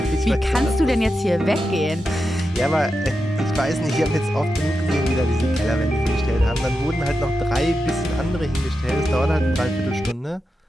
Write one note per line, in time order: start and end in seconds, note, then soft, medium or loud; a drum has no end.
0.00 1.86 G4 medium
0.04 0.85 C2 medium
0.04 kick soft
0.04 open hi-hat soft
0.55 snare medium
0.55 closed hi-hat medium
0.89 0.97 C2 soft
0.89 open hi-hat soft
1.05 2.01 G2 medium
1.05 kick soft
1.05 open hi-hat soft
1.40 1.54 E3 medium
1.40 1.54 A#3 medium
1.40 1.54 D#4 medium
1.55 snare medium
1.55 closed hi-hat soft
1.89 open hi-hat soft
2.06 2.54 F2 medium
2.06 2.36 F3 medium
2.06 2.36 G#3 soft
2.06 2.36 D#4 medium
2.06 2.36 G4 medium
2.06 kick soft
2.06 ride medium
2.39 ride soft
2.55 3.04 G2 medium
2.55 2.90 F4 medium
2.55 kick soft
2.55 hi-hat pedal soft
2.55 ride medium
2.93 3.07 D4 medium
3.06 3.54 G#2 medium
3.06 kick soft
3.06 ride soft
3.11 3.88 D#4 medium
3.38 3.53 F3 medium
3.38 3.54 G#3 medium
3.38 3.54 D#4 medium
3.38 3.54 G4 medium
3.55 4.04 A#2 medium
3.55 kick soft
3.55 hi-hat pedal soft
3.55 ride medium
3.89 snare soft
3.89 ride soft
3.94 4.07 G4 medium
4.05 4.54 G#2 medium
4.05 kick soft
4.05 ride medium
4.11 4.41 G#4 medium
4.43 4.57 F4 medium
4.55 5.04 F2 medium
4.55 kick soft
4.55 hi-hat pedal medium
4.55 ride medium
4.61 4.91 D#4 medium
4.88 5.52 F3 medium
4.88 5.52 G#3 medium
4.88 5.52 D#4 medium
4.88 5.52 G4 medium
4.88 snare soft
4.94 5.07 G4 medium
5.06 5.54 D#2 medium
5.06 kick soft
5.06 ride medium
5.10 5.41 G#4 medium
5.40 5.57 C4 medium
5.40 ride soft
5.56 6.04 C#2 medium
5.56 5.90 D#4 medium
5.56 kick soft
5.56 hi-hat pedal soft
5.56 ride medium
5.91 6.06 G4 medium
6.05 6.54 C2 medium
6.05 6.36 F3 medium
6.05 6.36 G#3 medium
6.05 6.36 D#4 medium
6.05 6.36 G4 medium
6.05 6.40 G#4 medium
6.05 kick soft
6.05 ride medium
6.39 6.56 A#4 medium
6.39 kick soft
6.55 7.04 A#1 medium
6.55 kick soft
6.55 hi-hat pedal soft
6.55 ride medium
6.60 6.90 G4 medium
6.93 8.03 F4 medium
7.05 7.54 G#1 medium
7.05 kick soft
7.05 ride soft
7.55 8.04 A#1 medium
7.55 kick soft
7.55 hi-hat pedal medium
7.55 ride medium
7.88 8.51 F3 medium
7.88 8.51 G#3 medium
7.88 8.52 D#4 medium
7.88 8.52 G4 medium
7.88 ride soft
8.05 8.21 C2 medium
8.05 kick soft
8.05 ride medium
8.21 8.38 G#1 medium
8.38 8.54 F1 medium
8.55 9.03 D2 medium
8.55 kick soft
8.55 hi-hat pedal medium
8.55 ride medium
8.89 9.51 F3 medium
8.89 9.52 G#3 medium
8.89 9.52 D#4 medium
8.89 9.52 G4 medium
8.89 9.06 G4 medium
8.89 ride soft
9.05 9.53 D#2 medium
9.05 9.39 G#4 medium
9.05 kick soft
9.05 ride medium
9.40 9.55 C4 medium
9.55 10.03 G2 medium
9.55 9.89 D#4 medium
9.55 kick soft
9.55 hi-hat pedal medium
9.55 ride medium
9.91 10.05 G4 medium
10.04 10.12 A#2 medium
10.04 kick soft
10.04 ride medium